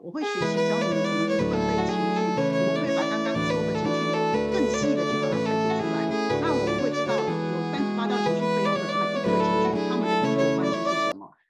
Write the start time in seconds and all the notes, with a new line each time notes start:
0.22 G#4
0.41 E3 G#3 B3 E4 B4
0.56 B4
0.81 D5
0.90 E3 G#3 B3 E4 C#5
1.05 D5
1.29 C#5
1.39 D2 A2 F#3 A3 D4 E4 B4
1.53 A4
1.78 F#4
1.88 F#3 A3 D4 E4 G#4
2.16 A4
2.36 C#3 E3 A3 C#4 E4 C#5
2.52 C#5
2.76 D5
2.85 E3 A3 C#4 E4 C#5
3.02 D5
3.25 C#5
3.35 D2 A2 E3 A3 D4 F#4 D5
3.50 B4
3.75 A4
3.84 E3 A3 D4 F#4 D5
4.14 A4
4.32 D2 A2 D3 A3 D4 F#4 B4
4.50 B4
4.74 D5
4.81 D3 A3 D4 F#4 C#5
4.97 D5
5.10 D3 A3 D4 F#4
5.23 C#5
5.31 A2 E3 A3 C#4 E4 B4
5.46 A4
5.70 F#4
5.79 E3 A3 C#4 G#4
5.84 E4
6.09 A3 C#4 E4 G#4
6.30 D2 A2 D3 A3 D4 F#4 B4
6.43 B4
6.67 D5
6.78 D3 A3 D4 F#4 C#5
6.93 D5
7.07 D3 A3 D4 F#4 C#5
7.18 A4
7.27 E3 G#3 B3 F#4 G#4
7.77 E3 G#3 B3 F#4
8.05 G#4
8.26 E3 G#3 B3 E4 B4
8.40 B4
8.65 D5
8.72 E3 C#5 D5
8.76 G#3 B3 E4 C#5
8.89 D5
9.11 C#5 D5
9.16 C#5
9.24 D2 A2 F#3 A3 D4 E4 B4
9.40 A4
9.64 F#4
9.72 F#3 A3 D4 E4 G#4
10.02 A4
10.22 C#3 E3 A3 C#4 E4 C#5
10.36 C#5
10.61 D5
10.69 E3 A3 C#4 C#5 D5
10.73 E4 C#5
10.86 D5